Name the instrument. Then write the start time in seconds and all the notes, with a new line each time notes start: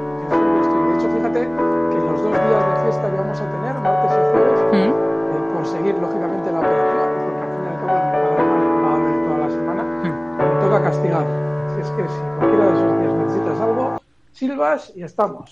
grand piano
Already playing: D2 D3 D4 F#4 A4 C#5
0.31 E2 E3 D4 E4 G#4 B4
1.57 D4 E4 G#4 B4
2.32 D2 D3 D4 F#4 A4 C#5
3.85 C#5 F#5
4.10 A4 D5
4.34 A1 A2 E4 G4 A4 C#5
6.61 D2 D3 D4 F#4 A4 C#5
7.88 C#5 F#5
8.14 A4 D5
8.37 E2 E3 D4 E4 G#4 B4
10.39 D2 D3 D4 F#4 A4 C#5
12.41 A1 A2 E4 G4 A4 C#5